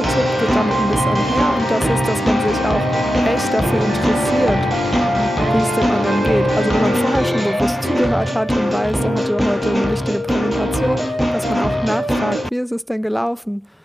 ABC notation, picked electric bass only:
X:1
M:4/4
L:1/16
Q:1/4=135
K:Cm
V:1 name="Picked electric bass" clef=bass
C,,2 z G,,3 C,,2 B,,,3 C,,3 G,, z | C,,2 z G,,3 C,,2 B,,,3 C,,3 G,, z | G,,,2 z D,,3 G,,,2 F,,,3 G,,,3 C,, z | D,,2 z A,,3 G,,2 C,,3 C,,3 G,, z |
F,, z F, z C,, z F,, z F,,2 z4 z D,, | C,, z C, z G,, z C,, z C,,2 z4 C,,2- | C,,2 C, z E,, z C,, z C,,2 z4 z F,,, |]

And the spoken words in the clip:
Tipp geht damit ein bisschen her und das ist, dass man sich auch echt dafür interessiert, wie es dem anderen geht. Also wenn man vorher schon bewusst zugehört hat und weiß, er hatte heute eine wichtige Präsentation, dass man auch nachfragt, wie ist es denn gelaufen?